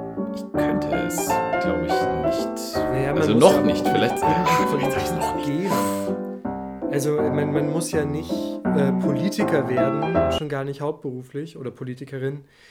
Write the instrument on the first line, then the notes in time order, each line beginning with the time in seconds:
upright piano
Already playing: A1 G4 C#5
0.17 G3 A3 C#4
0.54 D2 D3 D4 F4 A4 D5
0.91 E3 F3 C4 D4 F4 F5
1.17 G4 G5
1.27 A1 A4 C5 F5 A5
1.53 F4 C5 F5
1.64 E3 F3 C4 D4
1.90 F#4 B4 C5 F#5
2.01 A1
2.24 E4 C5 E5
2.37 A3 B3 C4 G4
2.73 D2 D#4 F#4 C5 D#5
3.11 C4 D4 D#4 F#4
3.47 G2 B3 D4 F#4 B4 D5
3.84 G3 A3 B3 C#4 F#4 F#5
4.10 G4 G5
4.22 D2 A4 C#5 F#5 A5
4.46 B4 F#5 B5
4.58 G3 A3 B3 C#4 F#4
4.83 G4 C5 G5
4.96 D2
5.21 A4 F5 A5
5.34 C4 D4 F4
5.65 A5
5.70 G2 B4 D5 F5 B5
6.07 G3 B3 F4
6.45 C2
6.81 B3 C4 D4 E4
7.18 G1 B2
7.55 B3 C4 D4 E4
7.93 E2
8.29 G#3 C4 D4 E4
8.65 B1 B2
9.03 G#3 C4 D4 E4
9.40 A1 A2 C4 E4 G4 C5
9.77 A3 C4 E4 G4 E5
10.02 G4 G5
10.14 E1 E2 E4 G4 C5 E5